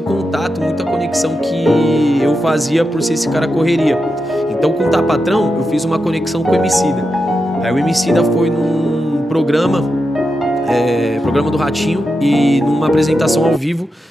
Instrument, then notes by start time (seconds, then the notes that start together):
upright piano
0.06 F#1 F#2
0.34 A#3
0.61 C#4 D#5
0.87 A#3 F5
1.13 C#4 D#5
1.39 A#3 C#5
1.66 A#1 A#2 D4 F4 A#4
1.95 A#3
2.19 F3 F4 A#4 D5
2.48 A#3
2.74 F3
3.01 A#3
3.26 C#2 C#3
3.51 F4
3.78 G#4 D#5
3.86 F5
3.92 D#5
4.03 F4 F5
4.29 G#4 D#5
4.53 C#5
4.59 F4
4.80 B4
4.85 E1 E2 E4 G#4
5.11 E3
5.34 G#5
5.39 G#3 B4 E5
5.66 E3
5.94 G#3
6.20 E3
6.45 F#1 F#2 A#4 C#5 F#5
6.59 F#5
6.72 F#3 C#5 G#5
7.02 A#3
7.14 G#5
7.28 F#3 F#5
7.54 A#3 F5
7.81 F#3 F#5
8.08 A#1 A#2 F4 A#4 D5
8.35 A#3
8.60 D4
8.86 A#3
9.12 D4
9.38 A#3
9.65 C#2 C#3
9.92 C#4
10.15 F4 D#5
10.41 C#4 F5
10.68 F4 D#5 F5 G#5
10.97 C#4
11.24 E1 E2
11.52 E3
11.79 G#3
12.06 E3 D#5
12.32 A#1 A#2 F5
12.61 D4 G#5
12.87 D#1 D#2 D#4 A#4
13.08 D#4 B4
13.15 A#2
13.26 F4 C#5
13.42 D#3 F#4 D#5